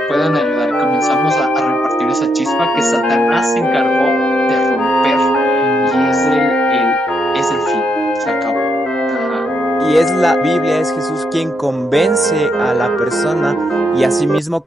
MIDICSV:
0, 0, Header, 1, 6, 480
1, 0, Start_track
1, 0, Key_signature, -4, "minor"
1, 0, Tempo, 592300
1, 95, Time_signature, 4, 2, 24, 8
1, 1055, Tempo, 578592
1, 6335, Tempo, 595238
1, 7295, Tempo, 614754
1, 9695, Tempo, 589971
1, 11692, End_track
2, 0, Start_track
2, 0, Title_t, "Flute"
2, 0, Program_c, 0, 73
2, 0, Note_on_c, 0, 75, 71
2, 90, Note_on_c, 0, 74, 70
2, 102, Note_off_c, 0, 75, 0
2, 578, Note_off_c, 0, 74, 0
2, 583, Note_on_c, 0, 79, 79
2, 1745, Note_off_c, 0, 79, 0
2, 2011, Note_on_c, 0, 82, 82
2, 2459, Note_off_c, 0, 82, 0
2, 2483, Note_on_c, 0, 80, 83
2, 2957, Note_off_c, 0, 80, 0
2, 2975, Note_on_c, 0, 79, 75
2, 3323, Note_off_c, 0, 79, 0
2, 3336, Note_on_c, 0, 77, 66
2, 3449, Note_off_c, 0, 77, 0
2, 3458, Note_on_c, 0, 79, 74
2, 3923, Note_off_c, 0, 79, 0
2, 3939, Note_on_c, 0, 82, 88
2, 4407, Note_on_c, 0, 80, 71
2, 4420, Note_off_c, 0, 82, 0
2, 4892, Note_on_c, 0, 79, 71
2, 4905, Note_off_c, 0, 80, 0
2, 5256, Note_on_c, 0, 77, 63
2, 5269, Note_off_c, 0, 79, 0
2, 5375, Note_on_c, 0, 79, 74
2, 5388, Note_off_c, 0, 77, 0
2, 5846, Note_off_c, 0, 79, 0
2, 5851, Note_on_c, 0, 82, 76
2, 6328, Note_on_c, 0, 80, 63
2, 6341, Note_off_c, 0, 82, 0
2, 6802, Note_off_c, 0, 80, 0
2, 6807, Note_on_c, 0, 77, 63
2, 7295, Note_on_c, 0, 76, 51
2, 7307, Note_off_c, 0, 77, 0
2, 7605, Note_off_c, 0, 76, 0
2, 7767, Note_on_c, 0, 77, 60
2, 9183, Note_off_c, 0, 77, 0
2, 9699, Note_on_c, 0, 70, 64
2, 11132, Note_on_c, 0, 68, 46
2, 11144, Note_off_c, 0, 70, 0
2, 11604, Note_off_c, 0, 68, 0
2, 11609, Note_on_c, 0, 72, 60
2, 11692, Note_off_c, 0, 72, 0
2, 11692, End_track
3, 0, Start_track
3, 0, Title_t, "Oboe"
3, 0, Program_c, 1, 68
3, 0, Note_on_c, 1, 72, 59
3, 87, Note_off_c, 1, 72, 0
3, 92, Note_on_c, 1, 74, 54
3, 334, Note_on_c, 1, 71, 60
3, 346, Note_off_c, 1, 74, 0
3, 572, Note_off_c, 1, 71, 0
3, 577, Note_on_c, 1, 76, 62
3, 685, Note_off_c, 1, 76, 0
3, 825, Note_on_c, 1, 74, 48
3, 1050, Note_off_c, 1, 74, 0
3, 1054, Note_on_c, 1, 72, 53
3, 1162, Note_off_c, 1, 72, 0
3, 1295, Note_on_c, 1, 75, 57
3, 1771, Note_off_c, 1, 75, 0
3, 2008, Note_on_c, 1, 73, 56
3, 2233, Note_off_c, 1, 73, 0
3, 2252, Note_on_c, 1, 70, 63
3, 2485, Note_off_c, 1, 70, 0
3, 2490, Note_on_c, 1, 72, 55
3, 2599, Note_off_c, 1, 72, 0
3, 2731, Note_on_c, 1, 70, 51
3, 2839, Note_off_c, 1, 70, 0
3, 2974, Note_on_c, 1, 72, 65
3, 3910, Note_off_c, 1, 72, 0
3, 3935, Note_on_c, 1, 68, 53
3, 4411, Note_on_c, 1, 72, 60
3, 4423, Note_off_c, 1, 68, 0
3, 4876, Note_off_c, 1, 72, 0
3, 4881, Note_on_c, 1, 70, 64
3, 5846, Note_on_c, 1, 68, 51
3, 5859, Note_off_c, 1, 70, 0
3, 6329, Note_on_c, 1, 72, 53
3, 6342, Note_off_c, 1, 68, 0
3, 6808, Note_off_c, 1, 72, 0
3, 6814, Note_on_c, 1, 70, 49
3, 6921, Note_off_c, 1, 70, 0
3, 7050, Note_on_c, 1, 73, 47
3, 7159, Note_off_c, 1, 73, 0
3, 7290, Note_on_c, 1, 72, 48
3, 7528, Note_on_c, 1, 67, 41
3, 7540, Note_off_c, 1, 72, 0
3, 7768, Note_on_c, 1, 68, 45
3, 7779, Note_off_c, 1, 67, 0
3, 9453, Note_off_c, 1, 68, 0
3, 9692, Note_on_c, 1, 72, 46
3, 9802, Note_off_c, 1, 72, 0
3, 9939, Note_on_c, 1, 72, 48
3, 10047, Note_off_c, 1, 72, 0
3, 10179, Note_on_c, 1, 72, 45
3, 10287, Note_off_c, 1, 72, 0
3, 10408, Note_on_c, 1, 72, 41
3, 10518, Note_off_c, 1, 72, 0
3, 10654, Note_on_c, 1, 72, 47
3, 10762, Note_off_c, 1, 72, 0
3, 10898, Note_on_c, 1, 72, 40
3, 11005, Note_off_c, 1, 72, 0
3, 11132, Note_on_c, 1, 72, 45
3, 11240, Note_off_c, 1, 72, 0
3, 11368, Note_on_c, 1, 72, 39
3, 11477, Note_off_c, 1, 72, 0
3, 11614, Note_on_c, 1, 72, 49
3, 11692, Note_off_c, 1, 72, 0
3, 11692, End_track
4, 0, Start_track
4, 0, Title_t, "Clarinet"
4, 0, Program_c, 2, 71
4, 0, Note_on_c, 2, 67, 51
4, 351, Note_off_c, 2, 67, 0
4, 585, Note_on_c, 2, 71, 51
4, 821, Note_on_c, 2, 66, 53
4, 833, Note_off_c, 2, 71, 0
4, 1061, Note_on_c, 2, 67, 52
4, 1073, Note_off_c, 2, 66, 0
4, 1539, Note_on_c, 2, 63, 51
4, 1552, Note_off_c, 2, 67, 0
4, 2013, Note_off_c, 2, 63, 0
4, 2019, Note_on_c, 2, 65, 53
4, 2957, Note_off_c, 2, 65, 0
4, 2975, Note_on_c, 2, 67, 55
4, 3936, Note_on_c, 2, 68, 50
4, 3949, Note_off_c, 2, 67, 0
4, 4167, Note_off_c, 2, 68, 0
4, 4172, Note_on_c, 2, 68, 54
4, 4876, Note_off_c, 2, 68, 0
4, 4887, Note_on_c, 2, 70, 47
4, 5369, Note_on_c, 2, 72, 50
4, 5381, Note_off_c, 2, 70, 0
4, 5849, Note_on_c, 2, 68, 47
4, 5862, Note_off_c, 2, 72, 0
4, 6582, Note_off_c, 2, 68, 0
4, 6805, Note_on_c, 2, 70, 48
4, 7030, Note_off_c, 2, 70, 0
4, 7045, Note_on_c, 2, 67, 46
4, 7285, Note_off_c, 2, 67, 0
4, 7296, Note_on_c, 2, 67, 42
4, 7765, Note_on_c, 2, 68, 44
4, 7777, Note_off_c, 2, 67, 0
4, 9452, Note_off_c, 2, 68, 0
4, 9689, Note_on_c, 2, 70, 74
4, 10174, Note_on_c, 2, 68, 61
4, 10186, Note_off_c, 2, 70, 0
4, 10298, Note_on_c, 2, 70, 62
4, 10310, Note_off_c, 2, 68, 0
4, 10408, Note_on_c, 2, 68, 64
4, 10420, Note_off_c, 2, 70, 0
4, 10532, Note_on_c, 2, 67, 59
4, 10544, Note_off_c, 2, 68, 0
4, 10648, Note_off_c, 2, 67, 0
4, 10653, Note_on_c, 2, 65, 69
4, 11018, Note_on_c, 2, 63, 62
4, 11030, Note_off_c, 2, 65, 0
4, 11131, Note_off_c, 2, 63, 0
4, 11136, Note_on_c, 2, 65, 71
4, 11603, Note_off_c, 2, 65, 0
4, 11615, Note_on_c, 2, 67, 74
4, 11692, Note_off_c, 2, 67, 0
4, 11692, End_track
5, 0, Start_track
5, 0, Title_t, "French horn"
5, 0, Program_c, 3, 60
5, 97, Note_on_c, 3, 62, 55
5, 322, Note_off_c, 3, 62, 0
5, 338, Note_on_c, 3, 62, 52
5, 1054, Note_on_c, 3, 63, 49
5, 1066, Note_off_c, 3, 62, 0
5, 1531, Note_on_c, 3, 65, 63
5, 1543, Note_off_c, 3, 63, 0
5, 1765, Note_on_c, 3, 63, 64
5, 1777, Note_off_c, 3, 65, 0
5, 2007, Note_off_c, 3, 63, 0
5, 2014, Note_on_c, 3, 61, 55
5, 2121, Note_off_c, 3, 61, 0
5, 2254, Note_on_c, 3, 58, 58
5, 2486, Note_off_c, 3, 58, 0
5, 2491, Note_on_c, 3, 58, 54
5, 2975, Note_on_c, 3, 60, 51
5, 2988, Note_off_c, 3, 58, 0
5, 3921, Note_off_c, 3, 60, 0
5, 3926, Note_on_c, 3, 60, 52
5, 4406, Note_on_c, 3, 61, 51
5, 4418, Note_off_c, 3, 60, 0
5, 4645, Note_on_c, 3, 60, 55
5, 4658, Note_off_c, 3, 61, 0
5, 4881, Note_off_c, 3, 60, 0
5, 4886, Note_on_c, 3, 60, 49
5, 5603, Note_off_c, 3, 60, 0
5, 5848, Note_on_c, 3, 65, 49
5, 6299, Note_off_c, 3, 65, 0
5, 6332, Note_on_c, 3, 65, 45
5, 6439, Note_off_c, 3, 65, 0
5, 6571, Note_on_c, 3, 63, 48
5, 6679, Note_off_c, 3, 63, 0
5, 6805, Note_on_c, 3, 61, 44
5, 7295, Note_on_c, 3, 60, 48
5, 7307, Note_off_c, 3, 61, 0
5, 7535, Note_on_c, 3, 58, 49
5, 7547, Note_off_c, 3, 60, 0
5, 7782, Note_on_c, 3, 60, 45
5, 7794, Note_off_c, 3, 58, 0
5, 9461, Note_off_c, 3, 60, 0
5, 9696, Note_on_c, 3, 56, 46
5, 9805, Note_off_c, 3, 56, 0
5, 9947, Note_on_c, 3, 56, 45
5, 10053, Note_off_c, 3, 56, 0
5, 10187, Note_on_c, 3, 56, 44
5, 10293, Note_off_c, 3, 56, 0
5, 10423, Note_on_c, 3, 56, 46
5, 10530, Note_off_c, 3, 56, 0
5, 10662, Note_on_c, 3, 56, 44
5, 10769, Note_off_c, 3, 56, 0
5, 10896, Note_on_c, 3, 56, 42
5, 11003, Note_off_c, 3, 56, 0
5, 11136, Note_on_c, 3, 56, 49
5, 11243, Note_off_c, 3, 56, 0
5, 11378, Note_on_c, 3, 56, 46
5, 11485, Note_off_c, 3, 56, 0
5, 11610, Note_on_c, 3, 55, 49
5, 11692, Note_off_c, 3, 55, 0
5, 11692, End_track
6, 0, Start_track
6, 0, Title_t, "Bassoon"
6, 0, Program_c, 4, 70
6, 91, Note_on_c, 4, 47, 60
6, 580, Note_on_c, 4, 50, 56
6, 592, Note_off_c, 4, 47, 0
6, 1045, Note_off_c, 4, 50, 0
6, 1050, Note_on_c, 4, 48, 57
6, 1519, Note_off_c, 4, 48, 0
6, 1532, Note_on_c, 4, 36, 56
6, 2001, Note_off_c, 4, 36, 0
6, 2005, Note_on_c, 4, 49, 58
6, 2480, Note_off_c, 4, 49, 0
6, 2492, Note_on_c, 4, 46, 56
6, 2976, Note_on_c, 4, 40, 54
6, 2988, Note_off_c, 4, 46, 0
6, 3439, Note_off_c, 4, 40, 0
6, 3444, Note_on_c, 4, 43, 56
6, 3930, Note_on_c, 4, 41, 57
6, 3942, Note_off_c, 4, 43, 0
6, 4403, Note_off_c, 4, 41, 0
6, 4408, Note_on_c, 4, 44, 53
6, 4879, Note_off_c, 4, 44, 0
6, 4890, Note_on_c, 4, 41, 59
6, 5225, Note_off_c, 4, 41, 0
6, 5366, Note_on_c, 4, 36, 56
6, 5673, Note_off_c, 4, 36, 0
6, 5844, Note_on_c, 4, 41, 56
6, 6297, Note_off_c, 4, 41, 0
6, 6330, Note_on_c, 4, 44, 49
6, 6799, Note_off_c, 4, 44, 0
6, 6808, Note_on_c, 4, 46, 49
6, 7291, Note_on_c, 4, 48, 48
6, 7303, Note_off_c, 4, 46, 0
6, 7777, Note_on_c, 4, 41, 45
6, 7788, Note_off_c, 4, 48, 0
6, 8258, Note_off_c, 4, 41, 0
6, 8262, Note_on_c, 4, 44, 47
6, 8733, Note_off_c, 4, 44, 0
6, 8740, Note_on_c, 4, 48, 43
6, 9208, Note_off_c, 4, 48, 0
6, 9216, Note_on_c, 4, 44, 42
6, 9683, Note_off_c, 4, 44, 0
6, 9687, Note_on_c, 4, 41, 55
6, 10119, Note_off_c, 4, 41, 0
6, 10181, Note_on_c, 4, 41, 52
6, 10529, Note_off_c, 4, 41, 0
6, 10656, Note_on_c, 4, 41, 55
6, 11078, Note_off_c, 4, 41, 0
6, 11132, Note_on_c, 4, 41, 54
6, 11554, Note_off_c, 4, 41, 0
6, 11614, Note_on_c, 4, 40, 56
6, 11692, Note_off_c, 4, 40, 0
6, 11692, End_track
0, 0, End_of_file